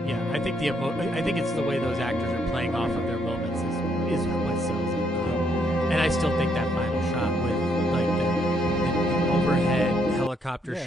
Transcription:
<<
  \new Staff \with { instrumentName = "Violin" } { \time 4/4 \key bes \minor \tempo 4 = 70 des''1 | c''1 | c''1 | }
  \new Staff \with { instrumentName = "Violin" } { \time 4/4 \key bes \minor f'1 | aes'2 g'2 | aes'1 | }
  \new Staff \with { instrumentName = "Grand piano" } { \time 4/4 \key bes \minor \tuplet 3/2 { bes,8 <bes f' des''>8 <bes f' des''>8 <bes f' des''>8 <bes f' des''>8 <bes f' des''>8 f,8 <bes f' des''>8 <bes f' des''>8 <bes f' des''>8 <bes f' des''>8 <bes f' des''>8 } | \tuplet 3/2 { f,8 <aes f' c''>8 <aes f' c''>8 <aes f' c''>8 <aes f' c''>8 <aes f' c''>8 e,8 <g g' c''>8 <g g' c''>8 <g g' c''>8 <g g' c''>8 <g g' c''>8 } | \tuplet 3/2 { f,8 <aes f' c''>8 <aes f' c''>8 <aes f' c''>8 <aes f' c''>8 <aes f' c''>8 c,8 <aes f' c''>8 <aes f' c''>8 <aes f' c''>8 <aes f' c''>8 <aes f' c''>8 } | }
  \new Staff \with { instrumentName = "Cello" } { \clef bass \time 4/4 \key bes \minor f1~ | f2 e2 | f1 | }
>>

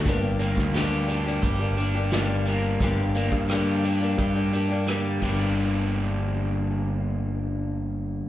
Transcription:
<<
  \new Staff \with { instrumentName = "Overdriven electric guitar" } { \time 4/4 \key g \minor \tempo 4 = 87 g,8 bes8 g'8 d'8 g'8 d'8 g8 bes8 | g,8 bes8 g'8 d'8 g'8 d'8 g8 <g, d g bes d' g'>8~ | <g, d g bes d' g'>1 | }
  \new Staff \with { instrumentName = "Steel-string acoustic guitar" } { \time 4/4 \key g \minor <g, d g bes d' g'>8 <g bes d' g'>8 <g, d g bes d' g'>8 <g bes d' g'>16 <g bes d' g'>8 <g bes d' g'>16 <g bes d' g'>16 <g bes d' g'>16 <g, d g bes d' g'>8 <g bes d' g'>8 | <g, d g bes d' g'>8 <g bes d' g'>8 <g, d g bes d' g'>8 <g bes d' g'>16 <g bes d' g'>8 <g bes d' g'>16 <g bes d' g'>16 <g bes d' g'>16 <g, d g bes d' g'>8 <g, d g bes d' g'>8~ | <g, d g bes d' g'>1 | }
  \new Staff \with { instrumentName = "Picked electric bass" } { \clef bass \time 4/4 \key g \minor g,,8. d,4~ d,16 g,,2 | g,,8. g,4~ g,16 g,4. g,,8~ | g,,1 | }
  \new DrumStaff \with { instrumentName = "Drums" } \drummode { \time 4/4 <hh bd>8 hh16 <bd sn>16 <hh sn>8 hh16 sn16 <hh bd>8 hh8 <hh sn>8 hh8 | <hh bd>8 hh16 bd16 <hh ss>8 hh8 <hh bd>8 hh8 <hh ss>8 <bd cymr>8 | r4 r4 r4 r4 | }
>>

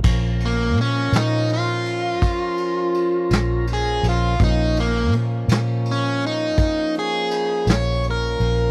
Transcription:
<<
  \new Staff \with { instrumentName = "Overdriven electric guitar" } { \time 12/8 \key bes \minor \tempo 4. = 55 r8 bes8 des'8 ees'8 f'2. aes'8 f'8 | ees'8 bes8 r4 des'8 ees'4 aes'4 des''8 bes'4 | }
  \new Staff \with { instrumentName = "Tonewheel organ" } { \time 12/8 \key bes \minor <f des' bes'>1. | <f bes des'>1. | }
  \new Staff \with { instrumentName = "Fingered electric bass" } { \clef bass \time 12/8 \key bes \minor bes,,4 bes,8 bes,4. bes,,4. bes,,4 bes,,8 | bes,,4 bes,8 bes,4. bes,,4. bes,,4 bes,,8 | }
  \new DrumStaff \with { instrumentName = "Drums" } \drummode { \time 12/8 <cymc bd>8 cymr8 cymr8 <cymr sn>8 cymr8 cymr8 <bd cymr>8 cymr8 cymr8 <cymr sn>8 cymr8 cymr8 | <bd cymr>8 cymr8 cymr8 <cymr sn>8 cymr8 cymr8 <bd cymr>8 cymr8 cymr8 <cymr sn>8 cymr8 cymr8 | }
>>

